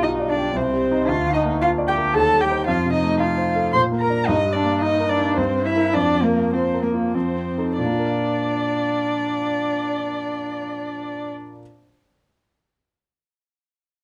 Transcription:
0.00 0.52 B1 medium
0.00 0.58 B2 soft
0.00 0.13 G3 soft
0.00 0.31 D#4 medium
0.00 0.30 F4 medium
0.00 0.11 D#5 medium
0.20 0.48 D5 medium
0.29 0.54 D4 medium
0.29 0.58 D5 medium
0.37 0.55 G4 medium
0.55 1.06 C2 medium
0.55 1.10 C4 medium
0.55 1.10 C5 medium
0.73 1.01 G3 soft
0.91 1.07 D#4 soft
0.91 1.07 D#5 medium
1.08 2.11 D2 medium
1.08 1.34 F4 medium
1.08 1.33 F5 medium
1.27 1.55 D3 soft
1.34 1.61 D#4 medium
1.34 1.42 D#5 medium
1.44 1.72 A#3 medium
1.61 1.89 F4 soft
1.61 1.70 F4 medium
1.61 1.70 F5 medium
1.78 2.07 D5 medium
1.88 2.16 G4 medium
1.88 1.96 G5 medium
1.97 2.14 A#4 soft
2.14 2.65 D#2 medium
2.14 2.42 A4 medium
2.14 2.42 A5 medium
2.32 2.60 G3 medium
2.41 2.67 G4 medium
2.41 2.66 G5 medium
2.50 2.66 D#4 medium
2.50 2.66 C5 medium
2.67 3.71 F2 medium
2.67 2.93 F4 medium
2.67 2.92 F5 medium
2.85 3.13 C3 soft
2.93 3.21 D#4 medium
2.93 3.19 D#5 medium
3.02 3.31 A3 soft
3.20 3.49 D#4 medium
3.20 3.74 F4 medium
3.20 3.72 F5 medium
3.38 3.67 C5 medium
3.56 3.74 A4 medium
3.73 4.26 A#2 medium
3.73 3.82 C5 loud
3.73 3.81 C6 medium
3.92 4.20 A#3 medium
4.00 4.27 A#4 medium
4.00 4.28 A#5 medium
4.10 4.26 D4 medium
4.10 4.26 A#4 soft
4.27 5.34 G2 medium
4.27 4.35 D#4 medium
4.27 4.55 D#5 medium
4.46 4.75 G3 soft
4.53 4.83 D4 medium
4.53 4.81 D5 medium
4.64 4.93 A#3 soft
4.81 5.11 D#4 soft
4.81 5.12 D#4 medium
4.81 5.11 D#5 medium
5.00 5.30 A#4 medium
5.09 5.39 D4 medium
5.09 5.36 D5 medium
5.18 5.37 D#4 medium
5.37 5.93 G2 medium
5.37 5.65 C4 medium
5.37 5.67 C5 medium
5.56 5.87 C4 medium
5.66 5.95 E4 medium
5.66 5.97 E5 medium
5.76 5.93 E4 soft
5.76 5.93 A#4 medium
5.94 7.11 F2 medium
5.94 6.24 D4 medium
5.94 6.25 D5 medium
6.14 6.45 F3 soft
6.23 6.55 A#3 medium
6.23 6.53 A#4 medium
6.34 6.65 A#3 soft
6.53 6.84 C4 medium
6.53 6.85 F4 soft
6.53 6.82 C5 medium
6.74 7.06 A#4 soft
6.83 7.16 A#3 medium
6.83 6.91 A#4 medium
6.94 7.14 F4 soft
7.14 7.77 F2 medium
7.14 7.79 C4 medium
7.14 7.77 C5 medium
7.36 7.70 C4 soft
7.58 7.77 D#4 soft
7.58 7.77 A4 soft
7.78 11.28 A#2 soft
7.78 11.29 D4 medium
7.78 11.29 D5 medium
7.85 11.35 A#3 soft
7.92 11.42 F4 soft
7.99 11.49 A#4 soft
8.06 11.56 F5 soft

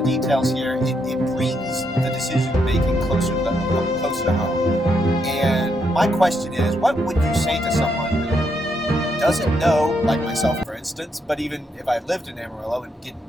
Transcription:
0.00 2.55 G3 medium
0.00 2.51 C4 medium
0.00 0.24 D#4 medium
0.00 2.55 G4 medium
0.00 2.51 C5 medium
0.04 0.12 C3 soft
0.04 0.16 C4 medium
0.22 0.31 C3 soft
0.22 0.35 C3 medium
0.22 1.36 C4 medium
0.43 0.50 C3 soft
0.43 0.55 C4 medium
0.81 0.89 C3 soft
0.81 0.93 C3 medium
1.20 1.27 C3 soft
1.20 1.32 G3 soft
1.39 1.47 C3 soft
1.39 1.51 C3 medium
1.39 2.50 F5 medium
1.96 2.04 C3 soft
1.96 2.09 C3 medium
2.35 2.43 C3 soft
2.35 2.47 C4 soft
2.54 2.62 F2 soft
2.54 2.72 C3 medium
2.54 2.66 F3 medium
2.54 2.72 G#3 medium
2.54 7.12 G#3 medium
2.54 7.12 C4 medium
2.54 7.12 F4 medium
2.54 4.81 C5 medium
2.54 7.12 C5 medium
2.54 taiko soft
2.54 impact soft
2.74 2.82 F2 soft
2.74 2.82 F3 soft
2.74 2.82 C4 soft
2.74 2.85 F4 medium
3.12 3.20 F2 soft
3.12 3.30 C3 soft
3.12 3.24 F3 medium
3.12 3.30 G#3 medium
3.50 3.58 F2 soft
3.50 3.59 G#3 soft
3.50 3.62 C4 soft
3.50 3.59 F4 soft
3.70 3.78 F2 medium
3.70 3.88 C3 soft
3.70 3.81 F3 medium
3.70 3.88 G#3 soft
4.28 4.35 F2 soft
4.28 4.46 C3 soft
4.28 4.39 F3 medium
4.28 4.46 G#3 medium
4.66 4.73 F2 soft
4.66 4.74 G#3 soft
4.66 4.78 F4 medium
4.66 4.74 F4 soft
4.85 4.93 F2 medium
4.85 5.04 C3 medium
4.85 4.97 F3 medium
4.85 5.03 G#3 medium
4.85 5.99 G#4 medium
5.05 5.12 F2 soft
5.05 5.13 F3 soft
5.05 5.13 C4 soft
5.05 5.16 F4 medium
5.43 5.51 F2 medium
5.43 5.61 C3 medium
5.43 5.55 F3 medium
5.43 5.61 G#3 medium
5.82 5.89 F2 soft
5.82 5.90 G#3 soft
5.82 5.93 C4 medium
5.82 5.90 F4 soft
6.01 6.08 F2 medium
6.01 6.19 C3 medium
6.01 6.12 F3 medium
6.01 6.19 G#3 medium
6.58 6.66 F2 medium
6.58 6.77 C3 medium
6.58 6.70 F3 medium
6.58 6.77 G#3 medium
6.97 7.05 F2 soft
6.97 7.05 G#3 soft
6.97 7.05 F4 soft
6.97 7.09 F4 medium
7.16 7.24 D#2 medium
7.16 7.28 D#3 medium
7.16 7.34 D#3 medium
7.16 10.63 G3 medium
7.16 10.63 A#3 medium
7.16 7.34 A#3 medium
7.16 10.63 F4 medium
7.16 10.63 D#5 medium
7.16 8.28 F5 medium
7.16 taiko medium
7.35 7.43 D#2 soft
7.35 7.43 F3 soft
7.35 7.43 D#4 soft
7.35 7.47 D#4 medium
7.73 7.81 D#2 medium
7.73 7.92 D#3 medium
7.73 7.86 D#3 medium
7.73 7.92 A#3 medium
8.12 8.20 D#2 soft
8.12 8.20 G3 soft
8.12 8.24 A#3 soft
8.12 8.20 F4 soft
8.31 8.39 D#2 medium
8.31 8.49 D#3 soft
8.31 8.44 D#3 medium
8.31 8.49 A#3 soft
8.31 9.45 D#5 medium
8.89 8.97 D#2 soft
8.89 9.07 D#3 soft
8.89 9.01 D#3 medium
8.89 9.07 A#3 medium
9.27 9.35 D#2 soft
9.27 9.35 G3 soft
9.27 9.40 D#4 soft
9.27 9.35 F4 soft
9.46 9.54 D#2 soft
9.46 9.65 D#3 soft
9.46 9.59 D#3 medium
9.46 9.65 A#3 medium
9.46 10.24 A#4 medium
9.65 9.73 D#2 soft
9.65 9.73 F3 soft
9.65 9.73 D#4 soft
9.65 9.78 D#4 medium
10.04 10.12 D#2 soft
10.04 10.22 D#3 soft
10.04 10.16 D#3 medium
10.04 10.22 A#3 medium
10.24 10.62 G5 medium
10.43 10.51 D#2 soft
10.43 10.50 G3 soft
10.43 10.55 A#3 soft
10.43 10.50 F4 soft

